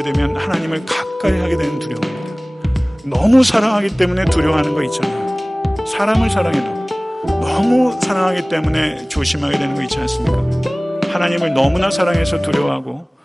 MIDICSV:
0, 0, Header, 1, 6, 480
1, 0, Start_track
1, 0, Key_signature, 1, "minor"
1, 0, Tempo, 750000
1, 813, Time_signature, 4, 2, 24, 8
1, 8128, End_track
2, 0, Start_track
2, 0, Title_t, "Clean electric guitar"
2, 0, Program_c, 0, 27
2, 0, Note_on_c, 0, 69, 71
2, 313, Note_off_c, 0, 69, 0
2, 582, Note_on_c, 0, 71, 87
2, 1992, Note_off_c, 0, 71, 0
2, 2745, Note_on_c, 0, 71, 101
2, 3219, Note_off_c, 0, 71, 0
2, 3222, Note_on_c, 0, 67, 82
2, 3702, Note_off_c, 0, 67, 0
2, 3704, Note_on_c, 0, 69, 83
2, 3941, Note_off_c, 0, 69, 0
2, 3943, Note_on_c, 0, 67, 90
2, 4393, Note_off_c, 0, 67, 0
2, 4423, Note_on_c, 0, 69, 84
2, 4659, Note_off_c, 0, 69, 0
2, 4662, Note_on_c, 0, 67, 76
2, 6072, Note_off_c, 0, 67, 0
2, 6103, Note_on_c, 0, 67, 76
2, 6340, Note_off_c, 0, 67, 0
2, 6342, Note_on_c, 0, 69, 80
2, 6577, Note_off_c, 0, 69, 0
2, 6579, Note_on_c, 0, 71, 103
2, 6643, Note_off_c, 0, 71, 0
2, 6823, Note_on_c, 0, 74, 106
2, 7303, Note_off_c, 0, 74, 0
2, 7306, Note_on_c, 0, 76, 91
2, 7545, Note_off_c, 0, 76, 0
2, 7548, Note_on_c, 0, 74, 83
2, 8025, Note_off_c, 0, 74, 0
2, 8028, Note_on_c, 0, 71, 87
2, 8128, Note_off_c, 0, 71, 0
2, 8128, End_track
3, 0, Start_track
3, 0, Title_t, "Felt piano"
3, 0, Program_c, 1, 0
3, 0, Control_c, 1, 64, 127
3, 0, Note_on_c, 1, 52, 64
3, 0, Note_on_c, 1, 64, 59
3, 0, Note_on_c, 1, 66, 56
3, 0, Note_on_c, 1, 67, 55
3, 0, Note_on_c, 1, 71, 63
3, 0, Note_on_c, 1, 74, 75
3, 0, Note_on_c, 1, 78, 50
3, 777, Note_off_c, 1, 52, 0
3, 784, Note_off_c, 1, 64, 0
3, 791, Note_off_c, 1, 78, 0
3, 792, Note_on_c, 1, 51, 64
3, 798, Note_off_c, 1, 67, 0
3, 805, Note_off_c, 1, 74, 0
3, 806, Note_on_c, 1, 63, 64
3, 819, Note_off_c, 1, 66, 0
3, 819, Note_on_c, 1, 66, 64
3, 821, Control_c, 1, 64, 0
3, 823, Note_off_c, 1, 71, 0
3, 834, Note_on_c, 1, 69, 59
3, 848, Note_on_c, 1, 71, 72
3, 946, Control_c, 1, 64, 127
3, 2697, Note_off_c, 1, 51, 0
3, 2704, Note_off_c, 1, 63, 0
3, 2710, Note_off_c, 1, 66, 0
3, 2711, Note_on_c, 1, 52, 70
3, 2718, Note_off_c, 1, 69, 0
3, 2725, Note_off_c, 1, 71, 0
3, 2725, Note_on_c, 1, 64, 62
3, 2739, Note_on_c, 1, 78, 61
3, 2742, Control_c, 1, 64, 0
3, 2754, Note_on_c, 1, 67, 61
3, 2767, Note_on_c, 1, 74, 64
3, 2846, Control_c, 1, 64, 127
3, 4616, Note_off_c, 1, 52, 0
3, 4623, Note_off_c, 1, 64, 0
3, 4630, Note_off_c, 1, 78, 0
3, 4630, Note_on_c, 1, 52, 59
3, 4638, Note_off_c, 1, 67, 0
3, 4643, Note_on_c, 1, 64, 58
3, 4644, Note_off_c, 1, 74, 0
3, 4658, Note_on_c, 1, 78, 50
3, 4662, Control_c, 1, 64, 0
3, 4672, Note_on_c, 1, 67, 56
3, 4687, Note_on_c, 1, 74, 63
3, 4766, Control_c, 1, 64, 127
3, 6536, Note_off_c, 1, 52, 0
3, 6542, Note_off_c, 1, 64, 0
3, 6549, Note_on_c, 1, 52, 61
3, 6550, Note_off_c, 1, 78, 0
3, 6557, Note_off_c, 1, 67, 0
3, 6563, Note_on_c, 1, 64, 58
3, 6564, Note_off_c, 1, 74, 0
3, 6577, Note_on_c, 1, 66, 51
3, 6581, Control_c, 1, 64, 0
3, 6591, Note_on_c, 1, 55, 60
3, 6606, Note_on_c, 1, 74, 75
3, 6686, Control_c, 1, 64, 127
3, 8128, Note_off_c, 1, 52, 0
3, 8128, Note_off_c, 1, 55, 0
3, 8128, Note_off_c, 1, 64, 0
3, 8128, Note_off_c, 1, 66, 0
3, 8128, Note_off_c, 1, 74, 0
3, 8128, End_track
4, 0, Start_track
4, 0, Title_t, "String machine"
4, 0, Program_c, 2, 50
4, 6566, Note_on_c, 2, 62, 76
4, 6567, Note_on_c, 2, 52, 79
4, 6567, Note_on_c, 2, 55, 80
4, 6567, Note_on_c, 2, 78, 92
4, 8128, Note_off_c, 2, 52, 0
4, 8128, Note_off_c, 2, 55, 0
4, 8128, Note_off_c, 2, 62, 0
4, 8128, Note_off_c, 2, 78, 0
4, 8128, End_track
5, 0, Start_track
5, 0, Title_t, "Upright bass"
5, 0, Program_c, 3, 32
5, 99, Note_on_c, 3, 30, 81
5, 301, Note_off_c, 3, 30, 0
5, 821, Note_on_c, 3, 39, 99
5, 1022, Note_off_c, 3, 39, 0
5, 1697, Note_on_c, 3, 35, 79
5, 1766, Note_off_c, 3, 35, 0
5, 2018, Note_on_c, 3, 42, 92
5, 2220, Note_off_c, 3, 42, 0
5, 2503, Note_on_c, 3, 35, 76
5, 2703, Note_off_c, 3, 35, 0
5, 2735, Note_on_c, 3, 40, 103
5, 2938, Note_off_c, 3, 40, 0
5, 3618, Note_on_c, 3, 42, 73
5, 3687, Note_off_c, 3, 42, 0
5, 3940, Note_on_c, 3, 42, 88
5, 4142, Note_off_c, 3, 42, 0
5, 4662, Note_on_c, 3, 40, 104
5, 4862, Note_off_c, 3, 40, 0
5, 5537, Note_on_c, 3, 35, 83
5, 5607, Note_off_c, 3, 35, 0
5, 5862, Note_on_c, 3, 40, 97
5, 6062, Note_off_c, 3, 40, 0
5, 6340, Note_on_c, 3, 35, 69
5, 6541, Note_off_c, 3, 35, 0
5, 6573, Note_on_c, 3, 28, 108
5, 6778, Note_off_c, 3, 28, 0
5, 7456, Note_on_c, 3, 30, 81
5, 7526, Note_off_c, 3, 30, 0
5, 7777, Note_on_c, 3, 30, 85
5, 7980, Note_off_c, 3, 30, 0
5, 8128, End_track
6, 0, Start_track
6, 0, Title_t, "Drums"
6, 92, Note_on_c, 9, 42, 64
6, 92, Note_on_c, 9, 82, 46
6, 94, Note_on_c, 9, 36, 91
6, 156, Note_off_c, 9, 42, 0
6, 156, Note_off_c, 9, 82, 0
6, 158, Note_off_c, 9, 36, 0
6, 337, Note_on_c, 9, 82, 56
6, 345, Note_on_c, 9, 38, 105
6, 401, Note_off_c, 9, 82, 0
6, 409, Note_off_c, 9, 38, 0
6, 482, Note_on_c, 9, 82, 46
6, 546, Note_off_c, 9, 82, 0
6, 567, Note_on_c, 9, 42, 63
6, 567, Note_on_c, 9, 82, 43
6, 631, Note_off_c, 9, 42, 0
6, 631, Note_off_c, 9, 82, 0
6, 817, Note_on_c, 9, 82, 50
6, 881, Note_off_c, 9, 82, 0
6, 968, Note_on_c, 9, 82, 37
6, 1032, Note_off_c, 9, 82, 0
6, 1046, Note_on_c, 9, 42, 59
6, 1046, Note_on_c, 9, 82, 43
6, 1110, Note_off_c, 9, 42, 0
6, 1110, Note_off_c, 9, 82, 0
6, 1298, Note_on_c, 9, 38, 96
6, 1300, Note_on_c, 9, 82, 54
6, 1362, Note_off_c, 9, 38, 0
6, 1364, Note_off_c, 9, 82, 0
6, 1456, Note_on_c, 9, 82, 51
6, 1520, Note_off_c, 9, 82, 0
6, 1524, Note_on_c, 9, 42, 60
6, 1524, Note_on_c, 9, 82, 40
6, 1588, Note_off_c, 9, 42, 0
6, 1588, Note_off_c, 9, 82, 0
6, 1693, Note_on_c, 9, 36, 88
6, 1757, Note_off_c, 9, 36, 0
6, 1763, Note_on_c, 9, 82, 69
6, 1767, Note_on_c, 9, 36, 97
6, 1827, Note_off_c, 9, 82, 0
6, 1831, Note_off_c, 9, 36, 0
6, 1909, Note_on_c, 9, 82, 44
6, 1973, Note_off_c, 9, 82, 0
6, 2013, Note_on_c, 9, 42, 66
6, 2013, Note_on_c, 9, 82, 50
6, 2015, Note_on_c, 9, 36, 78
6, 2077, Note_off_c, 9, 42, 0
6, 2077, Note_off_c, 9, 82, 0
6, 2079, Note_off_c, 9, 36, 0
6, 2257, Note_on_c, 9, 82, 60
6, 2264, Note_on_c, 9, 38, 94
6, 2321, Note_off_c, 9, 82, 0
6, 2328, Note_off_c, 9, 38, 0
6, 2402, Note_on_c, 9, 82, 49
6, 2466, Note_off_c, 9, 82, 0
6, 2486, Note_on_c, 9, 42, 63
6, 2486, Note_on_c, 9, 82, 45
6, 2550, Note_off_c, 9, 42, 0
6, 2550, Note_off_c, 9, 82, 0
6, 2731, Note_on_c, 9, 36, 114
6, 2738, Note_on_c, 9, 82, 46
6, 2795, Note_off_c, 9, 36, 0
6, 2802, Note_off_c, 9, 82, 0
6, 2889, Note_on_c, 9, 82, 34
6, 2953, Note_off_c, 9, 82, 0
6, 2966, Note_on_c, 9, 42, 53
6, 2966, Note_on_c, 9, 82, 44
6, 3030, Note_off_c, 9, 42, 0
6, 3030, Note_off_c, 9, 82, 0
6, 3218, Note_on_c, 9, 38, 115
6, 3220, Note_on_c, 9, 82, 56
6, 3282, Note_off_c, 9, 38, 0
6, 3284, Note_off_c, 9, 82, 0
6, 3376, Note_on_c, 9, 82, 48
6, 3440, Note_off_c, 9, 82, 0
6, 3445, Note_on_c, 9, 42, 61
6, 3445, Note_on_c, 9, 82, 41
6, 3509, Note_off_c, 9, 42, 0
6, 3509, Note_off_c, 9, 82, 0
6, 3614, Note_on_c, 9, 36, 84
6, 3678, Note_off_c, 9, 36, 0
6, 3685, Note_on_c, 9, 82, 65
6, 3749, Note_off_c, 9, 82, 0
6, 3833, Note_on_c, 9, 82, 46
6, 3897, Note_off_c, 9, 82, 0
6, 3935, Note_on_c, 9, 42, 67
6, 3935, Note_on_c, 9, 82, 49
6, 3936, Note_on_c, 9, 36, 87
6, 3999, Note_off_c, 9, 42, 0
6, 3999, Note_off_c, 9, 82, 0
6, 4000, Note_off_c, 9, 36, 0
6, 4178, Note_on_c, 9, 82, 62
6, 4185, Note_on_c, 9, 38, 96
6, 4242, Note_off_c, 9, 82, 0
6, 4249, Note_off_c, 9, 38, 0
6, 4321, Note_on_c, 9, 82, 45
6, 4385, Note_off_c, 9, 82, 0
6, 4406, Note_on_c, 9, 42, 61
6, 4406, Note_on_c, 9, 82, 47
6, 4470, Note_off_c, 9, 42, 0
6, 4470, Note_off_c, 9, 82, 0
6, 4658, Note_on_c, 9, 82, 51
6, 4722, Note_off_c, 9, 82, 0
6, 4809, Note_on_c, 9, 82, 40
6, 4873, Note_off_c, 9, 82, 0
6, 4886, Note_on_c, 9, 42, 61
6, 4886, Note_on_c, 9, 82, 43
6, 4950, Note_off_c, 9, 42, 0
6, 4950, Note_off_c, 9, 82, 0
6, 5064, Note_on_c, 9, 82, 49
6, 5128, Note_off_c, 9, 82, 0
6, 5138, Note_on_c, 9, 38, 109
6, 5140, Note_on_c, 9, 82, 58
6, 5202, Note_off_c, 9, 38, 0
6, 5204, Note_off_c, 9, 82, 0
6, 5296, Note_on_c, 9, 82, 51
6, 5360, Note_off_c, 9, 82, 0
6, 5364, Note_on_c, 9, 42, 60
6, 5364, Note_on_c, 9, 82, 43
6, 5428, Note_off_c, 9, 42, 0
6, 5428, Note_off_c, 9, 82, 0
6, 5533, Note_on_c, 9, 36, 93
6, 5540, Note_on_c, 9, 82, 41
6, 5597, Note_off_c, 9, 36, 0
6, 5603, Note_off_c, 9, 82, 0
6, 5603, Note_on_c, 9, 82, 66
6, 5667, Note_off_c, 9, 82, 0
6, 5749, Note_on_c, 9, 82, 41
6, 5813, Note_off_c, 9, 82, 0
6, 5852, Note_on_c, 9, 42, 66
6, 5852, Note_on_c, 9, 82, 45
6, 5916, Note_off_c, 9, 42, 0
6, 5916, Note_off_c, 9, 82, 0
6, 6096, Note_on_c, 9, 82, 53
6, 6104, Note_on_c, 9, 38, 105
6, 6160, Note_off_c, 9, 82, 0
6, 6168, Note_off_c, 9, 38, 0
6, 6242, Note_on_c, 9, 82, 48
6, 6306, Note_off_c, 9, 82, 0
6, 6326, Note_on_c, 9, 42, 64
6, 6326, Note_on_c, 9, 82, 44
6, 6390, Note_off_c, 9, 42, 0
6, 6390, Note_off_c, 9, 82, 0
6, 6497, Note_on_c, 9, 82, 43
6, 6561, Note_off_c, 9, 82, 0
6, 6569, Note_on_c, 9, 36, 104
6, 6576, Note_on_c, 9, 82, 49
6, 6633, Note_off_c, 9, 36, 0
6, 6640, Note_off_c, 9, 82, 0
6, 6728, Note_on_c, 9, 82, 37
6, 6792, Note_off_c, 9, 82, 0
6, 6804, Note_on_c, 9, 42, 59
6, 6804, Note_on_c, 9, 82, 43
6, 6868, Note_off_c, 9, 42, 0
6, 6868, Note_off_c, 9, 82, 0
6, 7057, Note_on_c, 9, 38, 114
6, 7058, Note_on_c, 9, 82, 53
6, 7121, Note_off_c, 9, 38, 0
6, 7122, Note_off_c, 9, 82, 0
6, 7213, Note_on_c, 9, 82, 48
6, 7277, Note_off_c, 9, 82, 0
6, 7281, Note_on_c, 9, 42, 58
6, 7281, Note_on_c, 9, 82, 42
6, 7345, Note_off_c, 9, 42, 0
6, 7345, Note_off_c, 9, 82, 0
6, 7451, Note_on_c, 9, 36, 90
6, 7515, Note_off_c, 9, 36, 0
6, 7521, Note_on_c, 9, 82, 64
6, 7585, Note_off_c, 9, 82, 0
6, 7668, Note_on_c, 9, 82, 44
6, 7732, Note_off_c, 9, 82, 0
6, 7771, Note_on_c, 9, 42, 59
6, 7771, Note_on_c, 9, 82, 50
6, 7773, Note_on_c, 9, 36, 88
6, 7835, Note_off_c, 9, 42, 0
6, 7835, Note_off_c, 9, 82, 0
6, 7837, Note_off_c, 9, 36, 0
6, 8016, Note_on_c, 9, 82, 56
6, 8023, Note_on_c, 9, 38, 116
6, 8080, Note_off_c, 9, 82, 0
6, 8087, Note_off_c, 9, 38, 0
6, 8128, End_track
0, 0, End_of_file